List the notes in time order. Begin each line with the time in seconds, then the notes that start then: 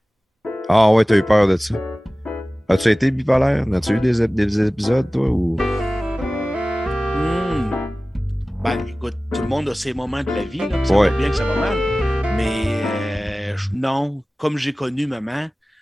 0.45 E4 F4 A4 B4
0.76 D2
1.09 E4 F4 A4 B4
1.41 D2
1.73 D4 F#4 A4 C#5
2.06 D2
2.25 D4 E4 G#4 B4
2.70 D2 D4 E4 G#4 B4
3.34 D2
3.86 C4 E4 G4 B4
3.98 D2
4.62 D2
4.83 C4 E4 F#4 B4
5.26 D2
5.58 G1 B3 D4 F4 G4 A4
5.80 A3 F4
6.01 G3 E4
6.17 E3 C4
6.21 D2 F3 B3 D4 F4 G4
6.54 A3 F4
6.86 C2 A#3 G4
7.39 muted upright bass stroke
7.51 G1
7.71 A#3 D4 E4 G4
8.15 G1
8.47 F#1
8.66 A3 B3 D4 F4
8.79 D2
9.31 A3 B3 D4 F4
9.43 G1
9.96 muted upright bass stroke
10.07 D2
10.27 A3 B3 D4 F4
10.38 C#2
10.59 F3 D4
10.70 C2 G3 E4
11.05 A#3 G4
11.34 G1 D4 A#4
11.55 G3 A#3 D4 E4
11.69 C4 A4
11.87 A#1
11.99 C2 A#3 G4
12.23 A3 F4
12.43 G3 E4
12.52 muted upright bass stroke
12.63 G2 G3 D4
12.83 G3 A#3 D4 E4
13.15 F#2
13.27 G2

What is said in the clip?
Ah ouais, t'as eu peur de ça. As-tu été bipolaire? As-tu eu des, des épisodes, toi? Ou... Hmm. Ben, écoute, tout le monde a ses moments de la vie, là, que ça Ouais. va bien, que ça va mal. Mais euh, non, comme j'ai connu maman,